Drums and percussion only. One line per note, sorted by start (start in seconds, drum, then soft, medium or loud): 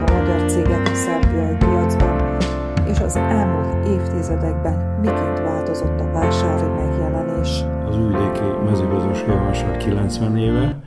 0.08 kick medium
0.08 floor tom loud
0.66 floor tom medium
0.86 cross-stick loud
1.23 kick medium
1.23 floor tom soft
1.61 kick medium
1.61 floor tom medium
2.00 kick medium
2.19 floor tom soft
2.40 snare medium
2.77 mid tom medium
2.97 floor tom medium